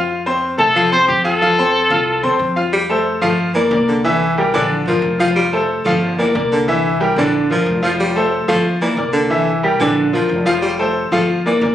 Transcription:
Already playing: upright bass F2, grand piano F4 F5 F6
0.26 grand piano C4 C5 C6
0.58 upright bass C2, grand piano A3 A4 A5, trumpet A4
0.76 grand piano F3 F4 F5
0.91 grand piano C4 C5 C6, trumpet C5
1.08 upright bass F2, trumpet G4
1.24 grand piano F4 F5 F6, trumpet A4
1.41 grand piano F3 F4 F5
1.59 grand piano C4 C5 C6
1.90 upright bass C2, grand piano F4 F5 F6
2.23 upright bass E2, grand piano C4 C5 C6
2.39 upright bass F2
2.56 grand piano F4 F5 F6
2.73 baritone saxophone G3
2.89 grand piano A3 A4 C5
3.21 upright bass G2, grand piano F3 F4 F5, baritone saxophone A3
3.54 baritone saxophone E3, grand piano A#3 A#4 D5
3.71 upright bass C2, grand piano A#3 A#4 D5
3.88 baritone saxophone D3
4.04 grand piano E3 E4 E5
4.37 grand piano G3 G4 A#4
4.54 upright bass A#1, grand piano D3 D4 D5, baritone saxophone E3
4.86 upright bass G1, baritone saxophone F3, grand piano F3 F4 A#4
5.02 upright bass F1
5.19 grand piano F3 F4 F5, baritone saxophone F3
5.36 baritone saxophone G3
5.53 grand piano A3 A4 C5
5.84 upright bass G1, grand piano F3 F4 F5, baritone saxophone A3
6.18 baritone saxophone E3, grand piano A#3 A#4 D5
6.35 upright bass C2, grand piano A#3 A#4 D5
6.52 baritone saxophone D3
6.68 grand piano E3 E4 E5
7.00 grand piano G3 G4 A#4
7.16 upright bass A#1, grand piano D3 D4 D5, baritone saxophone E3
7.50 upright bass G1, grand piano F3 F4 A#4, baritone saxophone F3
7.66 upright bass F1
7.83 grand piano F3 F4 F5, baritone saxophone F3
8.00 baritone saxophone G3
8.16 grand piano A3 A4 C5
8.48 upright bass G1, grand piano F3 F4 F5, baritone saxophone A3
8.81 baritone saxophone E3, grand piano A#3 A#4 D5
8.97 upright bass C2, grand piano A#3 A#4 D5
9.13 baritone saxophone D3
9.30 grand piano E3 E4 E5
9.63 grand piano G3 G4 A#4
9.80 upright bass A#1, grand piano D3 D4 D5, baritone saxophone E3
10.13 upright bass G1, grand piano F3 F4 A#4, baritone saxophone F3
10.29 upright bass F1
10.45 grand piano F3 F4 F5, baritone saxophone F3
10.62 baritone saxophone G3
10.79 grand piano A3 A4 C5
11.12 upright bass G1, grand piano F3 F4 F5, baritone saxophone A3
11.46 baritone saxophone E3, grand piano A#3 A#4 D5
11.61 upright bass C2, grand piano A#3 A#4 D5

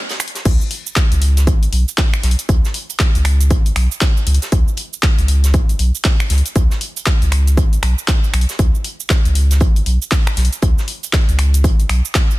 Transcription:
0.09 snare, closed hi-hat, shaker
0.20 finger snap, closed hi-hat, open hi-hat, shaker
0.28 closed hi-hat
0.35 snare, closed hi-hat, shaker
0.45 sub bass C#2, kick, closed hi-hat, crash, shaker
0.61 shaker
0.71 closed hi-hat, open hi-hat
0.87 shaker
0.96 kick, snare, clap, closed hi-hat, shaker
1.12 sub bass C#2, closed hi-hat, shaker
1.22 closed hi-hat, open hi-hat
1.37 snare, closed hi-hat, shaker
1.47 sub bass G#1, kick, closed hi-hat, shaker
1.63 closed hi-hat, shaker
1.73 sub bass B1, closed hi-hat, open hi-hat
1.88 shaker
1.98 kick, snare, clap, closed hi-hat, open hi-hat, shaker
2.14 finger snap, shaker
2.23 sub bass B1, snare, closed hi-hat, open hi-hat
2.31 closed hi-hat
2.39 closed hi-hat, shaker
2.49 sub bass C#2, kick, closed hi-hat, shaker
2.65 snare, shaker
2.74 closed hi-hat, open hi-hat
2.90 closed hi-hat, shaker
2.99 kick, snare, clap, closed hi-hat, shaker
3.15 sub bass C#2, closed hi-hat, shaker
3.25 finger snap, closed hi-hat, open hi-hat
3.41 closed hi-hat, shaker
3.50 sub bass G#1, kick, closed hi-hat, shaker
3.66 closed hi-hat, shaker
3.76 sub bass B1, finger snap, closed hi-hat, open hi-hat
3.92 shaker
4.01 kick, snare, clap, closed hi-hat, shaker
4.17 closed hi-hat, shaker
4.27 sub bass C#2, closed hi-hat, open hi-hat
4.34 closed hi-hat
4.42 snare, closed hi-hat, shaker
4.52 sub bass C#2, kick, closed hi-hat, shaker
4.68 shaker
4.77 closed hi-hat, open hi-hat
4.93 shaker
5.03 kick, snare, clap, closed hi-hat, shaker
5.19 sub bass C#2, closed hi-hat, shaker
5.28 closed hi-hat, open hi-hat
5.44 snare, closed hi-hat, shaker
5.54 sub bass G#1, kick, closed hi-hat, shaker
5.69 closed hi-hat, shaker
5.79 sub bass B1, closed hi-hat, open hi-hat
5.95 shaker
6.04 kick, snare, clap, closed hi-hat, open hi-hat, shaker
6.20 finger snap, shaker
6.30 sub bass C#2, snare, closed hi-hat, open hi-hat
6.38 closed hi-hat
6.46 closed hi-hat, shaker
6.56 sub bass C#2, kick, closed hi-hat, shaker
6.71 snare, shaker
6.81 closed hi-hat, open hi-hat
6.97 closed hi-hat, shaker
7.06 kick, snare, clap, closed hi-hat, shaker
7.22 sub bass C#2, closed hi-hat, shaker
7.32 finger snap, closed hi-hat, open hi-hat
7.47 closed hi-hat, shaker
7.57 sub bass G#1, kick, closed hi-hat, shaker
7.73 closed hi-hat, shaker
7.83 sub bass B1, finger snap, closed hi-hat, open hi-hat
7.98 shaker
8.08 kick, snare, clap, closed hi-hat, shaker
8.24 closed hi-hat, shaker
8.34 sub bass B1, finger snap, closed hi-hat, open hi-hat
8.41 closed hi-hat
8.49 snare, closed hi-hat, shaker
8.59 sub bass C#2, kick, closed hi-hat, shaker
8.75 shaker
8.84 closed hi-hat, open hi-hat
9.00 shaker
9.10 kick, snare, clap, closed hi-hat, shaker
9.25 sub bass C#2, closed hi-hat, shaker
9.35 closed hi-hat, open hi-hat
9.51 snare, closed hi-hat, shaker
9.60 sub bass G#1, kick, closed hi-hat, shaker
9.76 closed hi-hat, shaker
9.86 sub bass B1, closed hi-hat, open hi-hat
10.02 shaker
10.11 kick, snare, clap, closed hi-hat, open hi-hat, shaker
10.27 finger snap, shaker
10.37 sub bass B1, snare, closed hi-hat, open hi-hat
10.45 closed hi-hat
10.53 closed hi-hat, shaker
10.62 sub bass C#2, kick, closed hi-hat, shaker
10.78 snare, shaker
10.88 closed hi-hat, open hi-hat
11.03 closed hi-hat, shaker
11.13 kick, snare, clap, closed hi-hat, shaker
11.29 sub bass C#2, closed hi-hat, shaker
11.39 finger snap, closed hi-hat, open hi-hat
11.54 closed hi-hat, shaker
11.64 sub bass G#1, kick, closed hi-hat, shaker
11.80 closed hi-hat, shaker
11.89 sub bass B1, finger snap, closed hi-hat, open hi-hat
12.05 shaker
12.14 kick, snare, clap, closed hi-hat, shaker
12.31 closed hi-hat, shaker

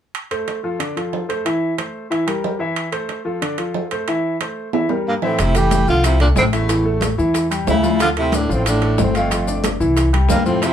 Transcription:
0.15 high timbale
0.31 grand piano A3 A4 C5, high timbale
0.48 high timbale, low timbale
0.63 grand piano F3 F4 A4
0.79 grand piano D3 D4 D5, high timbale
0.96 grand piano F3 F4 A4, high timbale
1.13 low timbale
1.29 grand piano A3 A4 C5, high timbale
1.45 grand piano E3 E4 E5, high timbale
1.78 grand piano A3 A4 C5, high timbale, low timbale
2.10 grand piano E3 E4 E5, high timbale
2.27 grand piano G3 G4 A#4, high timbale
2.44 low timbale
2.59 grand piano E3 E4 E5
2.76 high timbale
2.92 grand piano A3 A4 C5, high timbale
3.09 high timbale, low timbale
3.25 grand piano F3 F4 A4
3.42 grand piano D3 D4 D5, high timbale
3.58 grand piano F3 F4 A4, high timbale
3.74 low timbale
3.91 grand piano A3 A4 C5, high timbale
4.08 grand piano E3 E4 E5, high timbale
4.41 grand piano A3 A4 C5, high timbale, low timbale
4.73 grand piano E3 E4 E5, high timbale
4.89 grand piano G3 G4 A#4, high timbale
5.08 baritone saxophone G2, tenor saxophone A#3
5.22 baritone saxophone A2, grand piano E3 E4 E5, tenor saxophone C4, low timbale
5.38 upright bass F1, baritone saxophone C3, tenor saxophone E4, high bongo, high conga, high timbale, maracas
5.55 baritone saxophone E3, grand piano A3 A4, tenor saxophone G4, high conga, high timbale, maracas
5.71 high bongo, high conga, high timbale, low timbale, maracas
5.87 upright bass C2, baritone saxophone D3, grand piano F3 F4, tenor saxophone F4, high bongo, high conga, maracas
6.03 baritone saxophone C3, tenor saxophone E4, high bongo, high conga, high timbale, maracas
6.19 baritone saxophone A#2, grand piano A3 A4, tenor saxophone D4, high bongo, high conga, high timbale
6.36 upright bass A1, baritone saxophone A2, tenor saxophone C4, high bongo, low bongo, high conga, low timbale, maracas
6.51 baritone saxophone E2, tenor saxophone A3, grand piano E4 E5, high bongo, high conga, high timbale, maracas
6.68 grand piano E3 E4, high bongo, high conga, high timbale, maracas
6.84 grand piano A3 A4, high conga
7.01 high bongo, high conga, high timbale, low timbale, maracas
7.18 upright bass E2, grand piano E3 E4, high bongo, high conga, maracas
7.34 high bongo, high conga, high timbale, maracas
7.51 grand piano G3 G4, high bongo, high conga, high timbale, maracas
7.67 upright bass D2, baritone saxophone C#3, tenor saxophone E4, high bongo, low bongo, high conga, low timbale, maracas
7.83 grand piano F3 F4, high bongo, high conga, maracas
8.00 baritone saxophone D3, tenor saxophone F4, high bongo, high conga, high timbale, maracas
8.16 baritone saxophone C3, grand piano A3 A4, tenor saxophone E4, high conga, high timbale
8.32 baritone saxophone A2, tenor saxophone D4, high bongo, high conga, high timbale, low timbale, maracas
8.49 upright bass A1, baritone saxophone A2, grand piano F3 F4, tenor saxophone C4, high bongo, high conga, maracas
8.66 baritone saxophone A2, tenor saxophone D4, high bongo, high conga, high timbale, maracas
8.82 grand piano A3 A4, high bongo, high conga, high timbale
8.98 upright bass G1, baritone saxophone A2, tenor saxophone C4, high bongo, low bongo, high conga, low timbale, maracas
9.14 baritone saxophone F2, tenor saxophone A3, grand piano F4 F5, high bongo, high conga, high timbale, maracas
9.30 grand piano F3 F4, high bongo, high conga, high timbale, maracas
9.47 grand piano D4 D5, high conga, maracas
9.64 high bongo, high conga, high timbale, low timbale, maracas
9.80 upright bass C2, grand piano E3 E4, high bongo, high conga, maracas
9.97 high bongo, high conga, high timbale, maracas
10.13 grand piano G3 G4, high bongo, high conga, high timbale
10.29 upright bass F2, baritone saxophone G2, tenor saxophone A#3, high bongo, low bongo, high conga, low timbale, maracas
10.46 baritone saxophone A2, grand piano F3 F4, tenor saxophone C4, high bongo, high conga, maracas
10.62 baritone saxophone C3, tenor saxophone E4, high bongo, high conga, high timbale, maracas

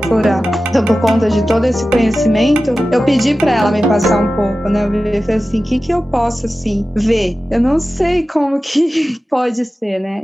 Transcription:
Already playing: analog synth bass C2
0.02 grand piano E3 E4 G4, high conga, high timbale
0.23 analog synth bass F2, high conga, low timbale
0.44 grand piano F3 F4 F5, high conga, high timbale
0.65 high conga, high timbale
0.86 grand piano A3 A4 C5, high conga, high timbale
1.07 high conga, high timbale
1.28 analog synth bass D#2, grand piano D#3 D#4 D#5, high conga
1.50 high conga, high timbale
1.71 grand piano G3 G4 A#4, high conga
1.92 analog synth bass A#1, high conga, high timbale, low timbale
2.14 grand piano D3 D4 D5, high conga, high timbale
2.35 grand piano D3 D4 D5, high conga
2.56 high conga, high timbale
2.76 grand piano F3 F4 A4, high conga, high timbale
2.98 analog synth bass C2, grand piano C3 C4 C5, high conga
3.19 high conga, high timbale
3.39 grand piano E3 E4 G4, high conga, high timbale
3.60 analog synth bass F2, high conga, low timbale
3.82 grand piano F3 F4 F5, high conga, high timbale
4.02 analog synth bass F1, grand piano F3 C4 E4 F4 A4 C5, low conga, low timbale

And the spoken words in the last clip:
florar. Então, por conta de todo esse conhecimento, eu pedi para ela me passar um pouco, né, eu falei assim, o que que eu posso, assim, ver. Eu não sei como que pode ser, né?